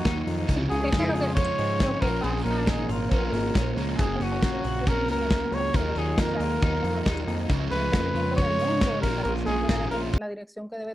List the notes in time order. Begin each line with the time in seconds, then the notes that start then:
Already playing: D#3 A#3 F#4
0.04 D#2 D#3 F#3 A#3 D#4 F4, kick, snare, closed hi-hat
0.27 F2 A#3, open hi-hat
0.47 C#2 C#3 F3 G#3 C#4, kick, closed hi-hat
0.69 C#2 F3 G#3 C#4 G#4, open hi-hat
0.92 F2 C#3 F3 G#3 C#4, kick, snare, closed hi-hat
1.14 F2 F4, open hi-hat
1.35 C#3 F3 G#3 C#4 C#5, kick, closed hi-hat
1.58 G#2 G#3, open hi-hat
1.79 C#3 F3 G#3 C#4, kick, snare, closed hi-hat
2.01 A#1 A#2 F3 A#3 C#4 A#4, kick, open hi-hat
2.23 A#1 A#2 F3 A#3 C#4 G#4, closed hi-hat
2.45 A#1 C#4 A#4, open hi-hat
2.67 G#1 A#2 F3 A#3 C#4 G#4, kick, snare, closed hi-hat
2.88 G#1 F4 A#4, open hi-hat
3.11 A#1 A#2 F3 A#3 C#4 A#4, kick, closed hi-hat
3.32 G#1 A#3, open hi-hat
3.54 A#1 A#2 F3 A#3 C#4, kick, snare, closed hi-hat
3.76 C#2 F3 A#3 C#4, open hi-hat
3.99 F#1 F#2 C#3 F#3 A#3 C#4 G#4, kick, closed hi-hat
4.20 F#1 C#4 F#4, open hi-hat
4.42 A#1 C#3 F#3 A#3 C#4, kick, snare, closed hi-hat
4.64 A#1 F#4, open hi-hat
4.86 F#2 C#3 F#3 A#3 C#4 A#4, kick, closed hi-hat
5.08 C#2 A#3 A#4, open hi-hat
5.30 C#3 F#3 A#3 C#4, kick, snare, closed hi-hat
5.52 C#2 A#3 C#5, open hi-hat
5.74 D#2 D#3 F#3 A#3 F4 A#4, kick, closed hi-hat
5.95 D#2 F#3 A#3 D#4 F4 G#4, open hi-hat
6.18 F2 D#3 F#3 A#3 F4 A#4, kick, snare, closed hi-hat
6.40 D#2 F4, open hi-hat
6.62 D#2 D#3 F#3 A#3 D#4 F4, kick, closed hi-hat
6.83 F2 A#3, open hi-hat
7.05 D#2 D#3 F#3 A#3 D#4 F4, kick, snare, closed hi-hat
7.27 F2 A#3, open hi-hat
7.49 C#2 C#3 F3 G#3 C#4, kick, closed hi-hat
7.71 C#2 F3 G#3 C#4 B4, open hi-hat
7.93 F2 C#3 F3 G#3 C#4, kick, snare, closed hi-hat
8.14 F2 F4, open hi-hat
8.36 C#3 F3 G#3 C#4 C#5, kick, closed hi-hat
8.59 G#2 G#3, open hi-hat
8.81 C#3 F3 G#3 C#4, kick, snare, closed hi-hat
9.02 A#1 A#2 F3 A#3 C#4 A#4, kick, open hi-hat
9.23 A#1 A#2 A#4, closed hi-hat
9.46 A#1 F3 A#3 C#4 G#4, open hi-hat
9.69 G#1 A#2 F3 A#3 C#4, kick, snare, closed hi-hat
9.91 A#1 F4 A#4, open hi-hat
10.13 C#2 C#3 F3 G#3 D#4 F4, kick, closed hi-hat